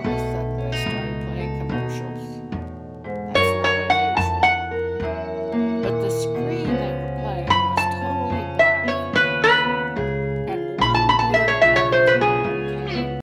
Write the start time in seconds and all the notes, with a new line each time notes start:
Already playing: A3 F#5
0.04 B1 B2 A4
0.58 C#4
0.72 D#4
0.86 C#2 B2
1.40 A4
1.69 D#2 B2 D#4
2.52 E2 A2
3.04 G#2
3.34 F#2 A#4 C#5
3.64 C#5
3.88 E4 F#5
4.17 F2 A5
4.43 F#5
4.71 A#4
5.00 E2 F#2 E4
5.52 A#3
5.82 D#2 A#2
6.34 B2
6.65 C#2 C#3 F3 B3 C#4
7.18 C#4
7.47 F#2 C#3 B5
7.77 A5
8.01 C#4
8.30 F2 C#3 C#4
8.59 E5
8.83 B3
8.88 C#5
9.13 D#2 C#3 C#4 B4
9.44 B4
9.65 B3
9.95 C#2 C#3 G#4
10.47 F4, muted upright bass stroke
10.78 A#1 C#3 B5
10.94 A5
11.09 B5
11.19 A5
11.29 G#4
11.34 E5
11.48 C#5
11.62 B1 C#3 F4 E5
11.76 C#5
11.92 C5
12.07 B4
12.13 B3
12.21 G#4
12.44 C#2 C#3 F4
12.94 B3